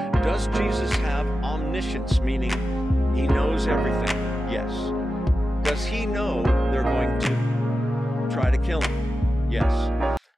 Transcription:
0.00 0.11 A#2 medium
0.00 0.11 D#3 medium
0.00 0.11 G3 medium
0.00 0.11 C#4 medium
0.00 0.32 C#5 medium
0.00 0.16 D#5 medium
0.00 0.16 F5 medium
0.00 0.32 G5 medium
0.00 0.16 G#5 medium
0.00 0.16 A#5 medium
0.13 0.74 G#1 loud
0.13 0.39 G#2 medium
0.13 6.41 F3 medium
0.13 9.57 G#3 medium
0.13 0.40 G#3 medium
0.13 0.40 A#3 medium
0.13 6.41 C4 medium
0.13 0.41 F4 medium
0.13 0.41 C5 medium
0.13 kick loud
0.52 1.57 G#2 medium
0.52 1.58 G#3 medium
0.52 1.58 A#3 medium
0.52 1.58 F4 medium
0.52 1.59 C5 medium
0.73 0.92 C2 medium
0.93 2.07 G#1 loud
0.93 clap loud
2.11 2.87 G#1 loud
2.11 kick medium
2.51 clap loud
2.90 3.28 C2 loud
3.28 5.23 G#1 loud
3.28 3.55 G#2 medium
3.28 3.55 G#3 medium
3.28 3.56 A#3 medium
3.28 3.56 F4 medium
3.28 3.57 C5 medium
3.28 kick loud
3.68 4.73 G#2 medium
3.68 4.73 G#3 medium
3.68 4.74 A#3 medium
3.68 4.74 F4 medium
3.68 3.77 C#5 medium
3.77 4.78 D#5 medium
4.09 clap loud
5.27 6.41 G#1 loud
5.27 kick medium
5.67 clap loud
6.44 7.21 A#1 loud
6.44 6.71 A#2 medium
6.44 9.58 C#3 medium
6.44 6.71 A#3 medium
6.44 9.58 A#3 medium
6.44 6.72 C#4 medium
6.44 6.72 G#4 medium
6.44 6.72 C5 loud
6.44 kick loud
6.84 7.89 A#2 medium
6.84 7.89 A#3 medium
6.84 7.89 C#4 medium
6.84 7.90 G#4 medium
6.84 7.90 D#5 medium
7.24 8.39 A#2 loud
7.24 clap loud
8.43 9.19 A#1 loud
8.43 kick medium
8.83 clap loud
9.22 9.60 A#1 medium
9.60 10.17 A#1 loud
9.60 9.87 A#2 medium
9.60 10.17 D#3 medium
9.60 10.17 G3 medium
9.60 9.87 A#3 medium
9.60 10.17 C#4 medium
9.60 9.87 D#4 medium
9.60 9.88 F4 medium
9.60 9.88 G4 medium
9.60 9.88 C#5 medium
9.60 kick loud
10.00 10.17 A#2 medium
10.00 10.17 A#3 medium
10.00 10.17 D#4 medium
10.00 10.17 F4 medium
10.00 10.17 G4 medium
10.00 10.17 C#5 medium

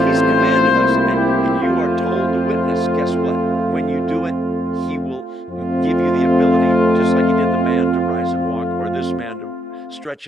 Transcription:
0.00 0.70 A1 medium
0.00 0.70 A3 medium
0.00 0.68 C4 medium
0.00 0.70 F4 medium
0.00 1.12 C5 loud
0.68 1.61 C2 medium
0.68 1.61 A#3 medium
0.68 1.60 C4 medium
0.68 1.65 E4 medium
1.15 1.64 G4 medium
1.61 5.10 F2 medium
1.61 5.10 A3 medium
1.61 5.09 C4 medium
1.61 4.51 F4 medium
1.61 5.14 F4 medium
5.49 9.17 F2 medium
5.49 9.16 A3 medium
5.49 9.17 C4 medium
5.49 9.17 F4 medium
5.49 9.18 F4 medium

